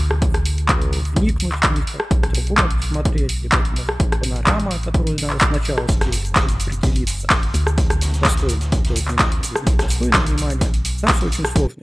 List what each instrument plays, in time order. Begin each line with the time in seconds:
0.00 fm bass D2
0.11 cross-stick
0.22 kick, closed hi-hat
0.34 cross-stick, closed hi-hat
0.45 open hi-hat
0.58 closed hi-hat
0.69 kick, clap, closed hi-hat
0.82 closed hi-hat
0.93 open hi-hat
1.05 closed hi-hat
1.16 kick, closed hi-hat
1.29 closed hi-hat
1.40 open hi-hat
1.52 clap
1.63 kick, clap, closed hi-hat
1.76 closed hi-hat
1.87 open hi-hat
2.00 cross-stick
2.11 fm bass B1, kick, closed hi-hat
2.23 cross-stick, closed hi-hat
2.35 open hi-hat
2.47 closed hi-hat
2.58 kick, clap, closed hi-hat
2.71 closed hi-hat
2.82 open hi-hat
2.94 closed hi-hat
3.05 kick, closed hi-hat
3.18 closed hi-hat
3.29 open hi-hat
3.52 kick, clap, closed hi-hat
3.65 closed hi-hat
3.76 open hi-hat
3.89 cross-stick
4.00 fm bass A1, kick, closed hi-hat
4.12 cross-stick, closed hi-hat
4.23 open hi-hat
4.36 closed hi-hat
4.47 kick, clap, closed hi-hat
4.60 closed hi-hat
4.71 open hi-hat
4.83 closed hi-hat
4.94 kick, closed hi-hat
5.07 closed hi-hat
5.18 open hi-hat
5.30 clap
5.41 kick, clap, closed hi-hat
5.54 closed hi-hat
5.65 open hi-hat
5.78 cross-stick
5.89 fm bass F#1, kick, closed hi-hat, cabasa
6.01 cross-stick, snare, closed hi-hat, cabasa
6.12 closed hi-hat, open hi-hat, cabasa
6.25 closed hi-hat, cabasa
6.36 kick, snare, clap, closed hi-hat, cabasa
6.49 closed hi-hat, cabasa
6.60 closed hi-hat, open hi-hat, cabasa
6.72 closed hi-hat, cabasa
6.83 kick, closed hi-hat, cabasa
6.95 closed hi-hat
7.07 closed hi-hat, open hi-hat, cabasa
7.20 cabasa
7.30 kick, snare, clap, closed hi-hat, open hi-hat, cabasa
7.43 closed hi-hat
7.54 fm bass D2, closed hi-hat, open hi-hat, cabasa
7.67 cross-stick, cabasa
7.78 kick, closed hi-hat, cabasa
7.90 cross-stick, closed hi-hat, cabasa
8.01 snare, closed hi-hat, open hi-hat, cabasa
8.13 snare, closed hi-hat, cabasa
8.25 kick, snare, clap, closed hi-hat, cabasa
8.37 snare, closed hi-hat, cabasa
8.49 closed hi-hat, open hi-hat, cabasa
8.60 snare, closed hi-hat, cabasa
8.72 kick, closed hi-hat, cabasa
8.85 snare, closed hi-hat
8.96 closed hi-hat, open hi-hat, cabasa
9.08 clap, cabasa
9.19 kick, snare, clap, closed hi-hat, cabasa
9.32 closed hi-hat
9.43 closed hi-hat, open hi-hat, cabasa
9.56 cross-stick, cabasa
9.66 fm bass B1, kick, closed hi-hat, cabasa
9.79 cross-stick, snare, closed hi-hat, cabasa
9.90 closed hi-hat, open hi-hat, cabasa
10.03 closed hi-hat, cabasa
10.14 kick, snare, clap, closed hi-hat, cabasa
10.26 closed hi-hat, cabasa
10.37 closed hi-hat, open hi-hat, cabasa
10.50 closed hi-hat, cabasa
10.61 kick, closed hi-hat, cabasa
10.74 closed hi-hat
10.85 closed hi-hat, open hi-hat, cabasa
10.98 cabasa
11.08 kick, snare, clap, closed hi-hat, open hi-hat, cabasa
11.21 closed hi-hat
11.32 closed hi-hat, open hi-hat, cabasa
11.45 cross-stick, cabasa
11.55 fm bass A1, kick, closed hi-hat, cabasa